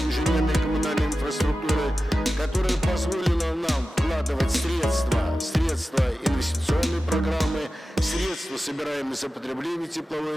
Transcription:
Already playing: 808-style bass B1, analog synth pad D#3 B3 F#4
0.26 808-style bass A#1, synth stab F#3 D#4 B4, closed hi-hat
0.54 808-style bass G#1, synth stab G#3 D#4 B4, analog synth pad G#4, kick, closed hi-hat
0.83 closed hi-hat
0.97 808-style bass G#1, synth stab G#3 D#4 B4, kick
1.12 closed hi-hat
1.40 808-style bass F#1, synth stab G#3 D#4 B4, kick, closed hi-hat
1.69 808-style bass G#1, synth stab G#3 D#4 B4, kick, closed hi-hat
1.98 closed hi-hat
2.12 808-style bass G#1, synth stab G#3 D#4 B4, kick
2.26 snare, closed hi-hat
2.55 808-style bass F#1, closed hi-hat
2.69 snare
2.83 808-style bass C#2, synth stab G#3 E4 C#5, kick, closed hi-hat
3.12 closed hi-hat
3.26 808-style bass C#2, kick
3.40 closed hi-hat
3.69 808-style bass B1, snare, closed hi-hat
3.97 808-style bass C#2, synth stab G#3 E4 C#5, kick, closed hi-hat
4.26 closed hi-hat
4.40 808-style bass C#2, synth stab G#3 E4 C#5, kick
4.54 snare, closed hi-hat
4.83 808-style bass B1, synth stab G#3 E4 C#5, closed hi-hat
5.11 808-style bass D#2, synth stab G3 D#4 A#4, kick, closed hi-hat
5.40 closed hi-hat
5.55 808-style bass D#2, kick
5.69 closed hi-hat
5.97 808-style bass C#2, kick, closed hi-hat
6.26 808-style bass D#2, synth stab G3 D#4 A#4, kick, closed hi-hat
6.55 closed hi-hat
6.68 808-style bass D#2, synth stab G3 D#4 A#4, kick
6.83 snare, closed hi-hat
7.12 808-style bass C#2, synth stab G3 D#4 A#4, closed hi-hat
7.40 808-style bass G#1, synth stab G#3 D#4 B4, kick, snare
7.97 808-style bass G#1, synth stab G#3 D#4 B4, kick, crash

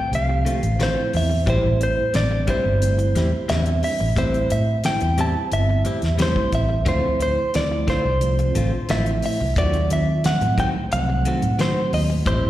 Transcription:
Already playing: clean electric guitar G5
0.12 fingered electric bass C2, tine electric piano F3 A3 C4 G4, clean electric guitar F5, closed hi-hat
0.29 muted clean electric guitar stroke
0.45 clean electric guitar D3 A3 C4 F4, closed hi-hat
0.62 fingered electric bass A1, muted clean electric guitar stroke, closed hi-hat
0.80 clean electric guitar D3 A3 C4 F4 C5, tine electric piano F3 A3 C4 E4, snare, closed hi-hat
1.13 fingered electric bass E2, clean electric guitar E5, muted clean electric guitar stroke, open hi-hat
1.30 muted clean electric guitar stroke
1.46 fingered electric bass A1, clean electric guitar A2 G3 C4 E4 C5, tine electric piano G3 A3 C4 E4, kick, closed hi-hat
1.64 fingered electric bass A1
1.81 clean electric guitar C5, muted clean electric guitar stroke, closed hi-hat
2.13 fingered electric bass A1, tine electric piano G3 B3 C4 D4, clean electric guitar D5, muted clean electric guitar stroke, snare, closed hi-hat
2.31 muted clean electric guitar stroke
2.47 clean electric guitar A2 G3 C4 E4 C5, kick, closed hi-hat
2.65 fingered electric bass G1, muted clean electric guitar stroke
2.81 tine electric piano G3 A3 C4 E4, closed hi-hat
2.98 muted clean electric guitar stroke, closed hi-hat
3.15 fingered electric bass E2, clean electric guitar A2 G3 C4 E4, snare, closed hi-hat
3.32 muted clean electric guitar stroke
3.48 fingered electric bass E2, clean electric guitar A2 G3 C4 E4 E5, tine electric piano G3 B3 C4 D4, snare, closed hi-hat
3.66 closed hi-hat
3.83 clean electric guitar E5, muted clean electric guitar stroke, open hi-hat
4.00 fingered electric bass A1, muted clean electric guitar stroke
4.16 clean electric guitar A2 G3 C4 E4 C5, tine electric piano G3 A3 C4 E4, kick, closed hi-hat
4.34 closed hi-hat
4.50 fingered electric bass A2, clean electric guitar E5, muted clean electric guitar stroke, closed hi-hat
4.84 tine electric piano G3 B3 C4 E4, clean electric guitar G5, muted clean electric guitar stroke, snare, closed hi-hat
5.00 fingered electric bass E2, muted clean electric guitar stroke, closed hi-hat
5.18 clean electric guitar A2 G3 C4 E4 A5, closed hi-hat
5.36 muted clean electric guitar stroke
5.52 fingered electric bass G1, tine electric piano G3 B3 C4 E4, clean electric guitar E5, closed hi-hat
5.69 muted clean electric guitar stroke
5.85 clean electric guitar A2 G3 C4 E4, closed hi-hat
6.02 fingered electric bass E2, muted clean electric guitar stroke, snare, closed hi-hat
6.18 clean electric guitar A2 G3 C4 E4, tine electric piano G3 A3 C4 E4, snare, closed hi-hat
6.22 clean electric guitar C5
6.36 kick
6.52 fingered electric bass A1, clean electric guitar E5, muted clean electric guitar stroke, kick, closed hi-hat
6.69 muted clean electric guitar stroke
6.85 fingered electric bass D2, clean electric guitar D3 A3 C4 F4 C5, tine electric piano F3 A3 C4 E4, kick, closed hi-hat
7.05 fingered electric bass D2
7.20 clean electric guitar C5, muted clean electric guitar stroke, closed hi-hat
7.54 fingered electric bass D2, tine electric piano F3 A3 C4 E4, clean electric guitar D5, muted clean electric guitar stroke, snare, closed hi-hat
7.71 muted clean electric guitar stroke
7.87 clean electric guitar D3 A3 C4 F4 C5, kick, snare, closed hi-hat
8.05 fingered electric bass C2, muted clean electric guitar stroke
8.21 tine electric piano F3 A3 C4 F4, closed hi-hat
8.39 muted clean electric guitar stroke, closed hi-hat
8.55 fingered electric bass A1, clean electric guitar D3 A3 C4 F4, closed hi-hat
8.73 muted clean electric guitar stroke
8.89 fingered electric bass A1, clean electric guitar D3 A3 C4 F4 E5, tine electric piano F3 A3 C4 E4, snare, closed hi-hat
9.06 closed hi-hat
9.22 clean electric guitar E5, muted clean electric guitar stroke, open hi-hat
9.40 fingered electric bass C2, muted clean electric guitar stroke
9.56 clean electric guitar D#3 A3 C4 F#4 D5, tine electric piano F#3 A3 C4 F4, kick, closed hi-hat
9.73 closed hi-hat
9.90 fingered electric bass D#3, clean electric guitar E5, muted clean electric guitar stroke, closed hi-hat
10.24 tine electric piano F3 F#3 A3 C4, clean electric guitar F#5, muted clean electric guitar stroke, snare, closed hi-hat
10.41 fingered electric bass A2, muted clean electric guitar stroke, closed hi-hat
10.58 clean electric guitar D#3 A3 C4 F#4 G5, kick, closed hi-hat
10.75 muted clean electric guitar stroke
10.92 fingered electric bass C2, tine electric piano F3 F#3 A3 C4, clean electric guitar F#5, closed hi-hat
11.09 muted clean electric guitar stroke
11.25 clean electric guitar D#3 A3 C4 F#4, closed hi-hat
11.42 fingered electric bass A2, muted clean electric guitar stroke, closed hi-hat
11.59 clean electric guitar D#3 A3 C4 F#4 C5, tine electric piano F#3 A3 C4 F#4, snare, closed hi-hat
11.93 fingered electric bass D#2, clean electric guitar D#5, muted clean electric guitar stroke, open hi-hat
12.10 muted clean electric guitar stroke
12.26 fingered electric bass A1, clean electric guitar A2 G3 C4 E4 C5, tine electric piano G3 A3 C4 E4, kick, closed hi-hat
12.45 fingered electric bass A1

